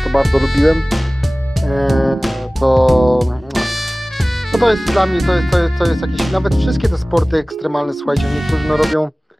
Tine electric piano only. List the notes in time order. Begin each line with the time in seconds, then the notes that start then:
1.24 D5
1.57 E5
1.77 F5
1.88 F3 G3 A3 C4 E4 G5
2.23 G5
2.56 A5
2.87 D3 F#3 A3 C#4 E4
4.52 F#3 A3 C#4 D4 F#4
5.19 C#3 F3 G#3 C4 D#4
5.85 F3 G#3 C4 C#4 D#4
6.50 C#3 F3 G#3 C4 D#4
7.51 F4 G#4
7.84 C#4 F4
8.05 A#3 C#4
8.16 C#3 F#3 G#3 A#3 F5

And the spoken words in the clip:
to bardzo lubiłem, e, to no to jest dla mnie, to jest, to jest, to jest jakieś, nawet wszystkie te sporty ekstremalne, słuchajcie, niektórzy no robią